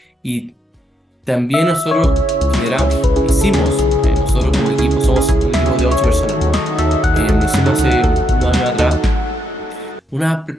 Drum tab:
HH |----------------|xxxxxxxxxxxxxxxx|xxxxxxxxxxxxxxxx|xxxxxxxxxxxxxxxx|
SD |----------------|----o-------o---|----o-------o---|----o-------o---|
BD |----------------|o-------o-o-----|o-o-----o-o-----|o-------o-o-----|

HH |xxxxxxxx--------|
SD |----o---o-------|
BD |o-o-----o-------|